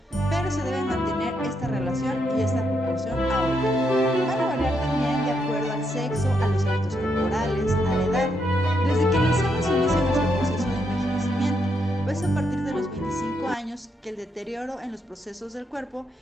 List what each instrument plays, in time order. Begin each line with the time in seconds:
0.13 double bass section G1, cello section G2, harp G2, viola section D4, triangle
0.40 harp G3
0.63 harp D4, viola section F#4, violin section B4 D5 G5
0.89 cello section D2, viola section E4, harp B4
1.15 harp D4
1.39 harp D3, viola section D4, violin section B4 D5 G5
1.64 double bass section C2, cello section C3, harp C3, viola section C4
1.89 harp G3
2.12 harp E4, violin section B4 E5 G5
2.38 cello section G2, harp B4
2.62 harp E4
2.87 harp C4, violin section B4 E5 G5
3.11 double bass section C2, harp C3, cello section C3, viola section E4, violin section C5 E5 A5
3.37 harp A3
3.62 harp E4, viola section A4
3.87 viola section G4, harp A4
4.12 harp E4, viola section F#4
4.37 harp C4, viola section E4
4.56 viola section E4, violin section A5
4.62 double bass section D2, cello section D3, harp D3, viola section D4, violin section D5 G5
4.88 harp A3
5.13 harp G4 A4
5.39 harp D3, violin section A5
5.64 harp A3, violin section F#5
5.89 harp F#4 A4, violin section E5
6.09 viola section A4
6.15 double bass section G1, cello section G2, harp G2, viola section G4, triangle
6.39 harp B3, violin section B4 D5 G5
6.66 harp D4, viola section B4, violin section B4 D5 G5
6.91 cello section D2, harp G4, viola section A4
7.16 harp D4, violin section B4 D5 G5
7.40 harp D3, viola section G4, violin section B4 D5 G5
7.65 double bass section F#1, cello section F#2, harp F#2, viola section A4
7.90 harp B3, violin section B4 D#5 F#5
8.13 harp D#4, violin section B4 D#5 F#5, viola section C5
8.40 cello section F#2, viola section B4, harp B4
8.63 harp D#4, violin section B4 D#5 F#5
8.88 harp F#3, viola section A4, violin section B4 D#5 F#5
9.13 double bass section E1, harp E2, cello section E2, violin section B4 E5 G5, viola section B4
9.37 harp B3, viola section G4
9.62 harp E4 G4, viola section F#4
9.87 double bass section F#1, cello section F#2, harp F#2, viola section E4, violin section C5 D5 A5
10.13 harp C4, viola section D4
10.39 viola section C4, harp D4 A4
10.57 viola section C4
10.65 double bass section G1, cello section G2, harp G2, viola section B3, violin section B4 D5 G5
10.93 harp B3
11.20 harp D4
11.45 harp G4
11.71 harp D4
11.97 harp D3
12.05 harp G2
12.10 harp B3
12.14 harp D4, clarinet E4
12.19 cello section G2, harp G4, triangle
12.23 double bass section G1, clarinet D4
12.72 viola section G3 B4, clarinet F#4, violin section G5
12.97 cello section D2, clarinet E4, violin section B4
13.47 viola section G3 B4, clarinet D4, violin section G5